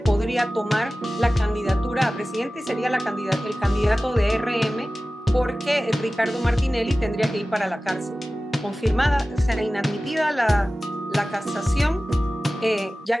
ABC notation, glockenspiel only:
X:1
M:4/4
L:1/16
Q:"Swing 16ths" 1/4=92
K:Ebm
V:1 name="Glockenspiel"
z2 e'2 z2 =d' z3 d'2 z4 | z2 e'2 z2 =d' z3 e'3 z3 | z16 | z16 |
z2 e'2 z2 =d' z3 d'2 z4 |]